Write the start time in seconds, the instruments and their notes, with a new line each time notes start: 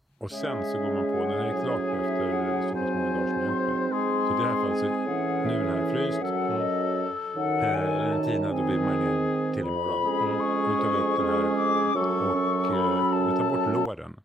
0.31 bassoon C#3, french horn G#3, clarinet C#4, oboe G#4, flute E5
1.13 flute F#5
1.53 bassoon A2, french horn F#3, clarinet C#4, flute G#5
1.93 flute E5
2.32 flute F#5
2.73 bassoon G#2, clarinet C4, oboe C5, flute G#5
3.49 flute C6
3.90 french horn G#3, oboe G#4, flute C6
4.69 flute G#5
5.07 bassoon A2, french horn E3, clarinet C#4, flute F#5
5.46 flute E5
5.84 flute E5
6.21 bassoon F#2, french horn F#3, clarinet C#4, oboe A4, flute F#5
6.59 flute D#5
7.36 bassoon F#2, french horn D#3, clarinet D#4, flute F#5
7.74 flute G#5
8.13 flute A5
8.50 bassoon G#2, french horn D#3, clarinet C4, oboe G#4, flute G#5
9.64 bassoon F2, flute B5
10.03 french horn G#3, clarinet C#4, oboe G#4
10.40 flute C#6
10.79 bassoon F2
11.17 french horn G#3, clarinet C#4, oboe G#4
11.56 flute D6
11.95 bassoon F#2, french horn F#3, clarinet C#4, oboe A4, flute C#6
12.33 french horn F#3, clarinet C#4, oboe A4
12.73 flute B5
13.12 bassoon F#2, flute A5
13.49 french horn F#3, clarinet C#4, oboe A4